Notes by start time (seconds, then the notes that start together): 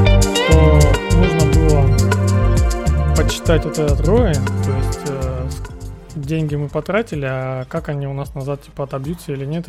Already playing: G3 D4 F4 G4 A#4 F5
0.06 G1 D5
0.22 shaker
0.36 C5, shaker
0.51 D2, low conga, shaker
0.65 muted conga
0.80 G1, shaker
0.94 A#4, cross-stick, shaker
1.10 G1, shaker
1.23 G4, high conga
1.39 muted conga, low conga, shaker
1.53 G1 A#3 F4 C5 D5, kick, shaker
1.69 high conga, shaker
1.82 low conga
1.98 G2, shaker
2.12 cross-stick, shaker
2.28 shaker
2.41 G1
2.57 kick, shaker
2.71 shaker
2.86 D2, high conga, low conga, shaker
3.16 G1, shaker
3.29 cross-stick, shaker
3.45 G1, shaker
3.75 shaker
3.88 G1 F3 C4 G4 A4, kick, shaker
4.03 muted conga, high conga, shaker
4.17 kick
4.33 G2, shaker
4.47 cross-stick, shaker
4.63 shaker
4.76 G1
4.92 shaker
5.06 shaker
5.21 D2, low conga, shaker
5.35 muted conga
5.51 G1, shaker
5.65 cross-stick, shaker
5.80 G1, shaker
5.93 high conga
6.09 muted conga, low conga, shaker
6.23 G1 C3 G3 D4 D#4, kick, shaker
6.39 high conga, shaker
6.53 low conga
6.68 G2, kick, shaker
6.82 cross-stick, shaker
6.99 shaker
7.11 G1
7.27 kick, muted conga, shaker
7.41 shaker
7.57 D2, high conga, low conga, shaker
7.86 G1, shaker
8.00 cross-stick, shaker
8.16 G1, shaker
8.45 shaker